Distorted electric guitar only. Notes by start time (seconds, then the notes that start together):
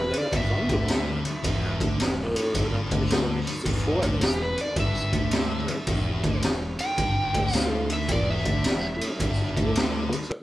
0.32 G2
0.69 D3
1.24 muted distorted electric guitar stroke
1.43 E2
1.80 D3
1.99 E2
2.54 G2
2.91 D3
3.47 muted distorted electric guitar stroke
3.66 E2
4.02 D3
4.22 E2
4.77 G2
5.13 D3
5.69 muted distorted electric guitar stroke
5.88 E2
6.24 D3
6.43 E2
6.98 G2
7.35 D3
7.53 D3
8.09 E2
8.45 D3
8.65 E2
9.20 G2
9.57 D3
10.12 muted distorted electric guitar stroke